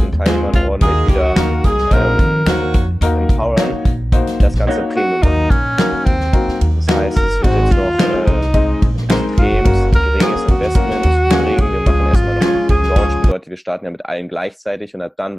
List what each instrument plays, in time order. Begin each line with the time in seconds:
0.12 upright bass D#2
0.25 upright piano G#3 C4 F4 G#4, clean electric guitar C4 F4 G#4 C5, finger snap, snare, closed hi-hat
0.53 upright bass C#2, tenor saxophone F4, kick, closed hi-hat
0.81 upright bass D#2, saxophone section G#3 G#4, upright piano A#3 D#4 F#4 A#4, tenor saxophone G#4, kick, closed hi-hat
1.08 upright bass C#2, tenor saxophone F#4, kick, closed hi-hat
1.23 saxophone section F#3 F#4
1.35 upright bass D#2, clean electric guitar A#3 D#4 F#4 A#4, saxophone section A#3 A#4, upright piano A#3 D#4 F#4 A#4, finger snap, snare, closed hi-hat
1.64 upright bass C2, saxophone section G#3 G#4, tenor saxophone G#4, kick, closed hi-hat
1.78 snare
1.91 upright bass A#1, upright piano A#3 D#4 F#4 C5, tenor saxophone A#4, kick, closed hi-hat
2.19 upright bass D#3, kick, closed hi-hat
2.46 upright bass D#2, saxophone section F#3 F#4, clean electric guitar A#3 D#4 F#4 A#4, upright piano A#3 D#4 F#4 C5, finger snap, snare, closed hi-hat
2.74 upright bass F2, kick, closed hi-hat
3.01 upright bass D#2, upright piano A#3 D#4 F#4 A#4, closed hi-hat
3.29 upright bass C2, kick, closed hi-hat
3.57 upright piano A#3 D#4 F#4 C#5, clean electric guitar A#3 D#4 F#4 A#4, finger snap, snare, closed hi-hat
3.71 muted upright bass stroke
3.85 upright bass A#1, kick, closed hi-hat
4.12 upright piano A#3 D#4 F#4 C5, kick, closed hi-hat
4.27 snare, closed hi-hat
4.40 upright bass C2, kick, closed hi-hat
4.53 upright bass A#1, snare
4.67 clean electric guitar A#3 D#4 F#4 A#4, upright piano A#3 D#4 F#4 C#5
4.97 tenor saxophone F#4
5.23 upright bass D#2, upright piano F#3 A#3 D#4 F#4 A#4, tenor saxophone D#4, kick, ride
5.50 upright bass A#1, tenor saxophone C#4, kick, ride
5.78 upright piano F#3 A#3 D#4 F#4 A#4, clean electric guitar A#3 D#4 F#4 A#4, finger snap, snare, ride
5.92 muted upright bass stroke
6.05 upright bass D#2, tenor saxophone C4, kick, ride
6.20 snare
6.33 upright piano F#3 A#3 D#4 F#4 A#4, kick, ride
6.48 muted upright bass stroke, snare
6.61 upright bass D#2, ride
6.88 upright piano F#3 A#3 D#4 F#4 A#4, clean electric guitar A#3 D#4 F#4 A#4, finger snap, snare, ride
7.16 upright bass F#1, tenor saxophone A#4, kick, ride
7.43 upright bass G#1, upright piano G#3 C4 D#4 G#4 C5, tenor saxophone F#4, kick, ride
7.71 tenor saxophone F4, kick, ride
7.98 upright piano G#3 C4 D#4 G#4 C5, clean electric guitar C4 D#4 G#4 C5, finger snap, snare, ride
8.13 muted upright bass stroke
8.21 tenor saxophone F4
8.26 upright bass C2, tenor saxophone D#4, kick, ride
8.41 snare
8.54 upright piano G#3 C4 D#4 G#4 D#5, kick, ride
8.82 upright bass A#1, kick, ride
8.97 snare
9.09 upright piano G#3 C4 D#4 G#4 A#4, clean electric guitar C4 D#4 G#4 C5, finger snap, snare, ride
9.37 upright bass G#1, tenor saxophone F#4, kick, ride
9.51 upright bass F1
9.64 upright bass F#1, upright piano F#3 A#3 C#4 F#4 A#4, kick, ride
9.93 upright bass C#2, tenor saxophone A#4, kick, ride
10.20 upright piano F#3 A#3 C#4 F#4 A#4, clean electric guitar C#4 F#4 A#4 C#5, tenor saxophone G#4, finger snap, snare, ride
10.35 muted upright bass stroke
10.48 upright bass D#2, tenor saxophone F#4, kick, ride
10.62 snare
10.75 upright piano F#3 A#3 C#4 F#4 A#4, kick, ride
10.90 muted upright bass stroke, snare
11.03 upright bass D#2, ride
11.30 upright piano F#3 A#3 C#4 F#4 G#4, clean electric guitar C#4 F#4 A#4 C#5, finger snap, snare, ride
11.58 upright bass C2, tenor saxophone G#4, kick, ride
11.86 upright bass C#2, upright piano F3 G#3 C#4 F4 G#4, kick, ride
12.13 upright bass G#1, tenor saxophone F4, kick, ride
12.40 upright piano F3 G#3 C#4 F4 G#4, clean electric guitar C#4 F4 G#4 C#5, finger snap, snare, ride
12.55 muted upright bass stroke
12.69 upright bass C#2, saxophone section F3 C#4 G#4, tenor saxophone G#4, kick, ride
12.83 snare
12.96 upright piano F3 G#3 C#4 F4 G#4, saxophone section F3 C#4 G#4, kick, ride
13.24 upright bass C2, saxophone section F3 C#4 G#4, kick, ride